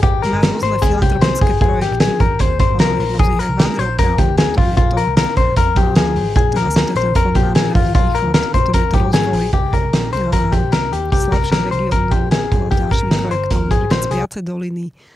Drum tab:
HH |xxxxxxxo|xxxxxxxo|xxxxxxxo|xxxxxxxo|
SD |-oo---o-|-oo---o-|--o---o-|--o---o-|
BD |o---oo-o|o--ooo--|o---oo-o|o--ooo--|

HH |xxxxxxxo|xxxxxxxo|xxxxxxxx|xxxxxxxx|
SD |-oo---o-|--o---o-|--o---o-|-oo---o-|
BD |o---oo-o|o--ooo--|oo--oo--|oo--oo-o|

HH |xxxxxxxx|
SD |--o---o-|
BD |oo--oo--|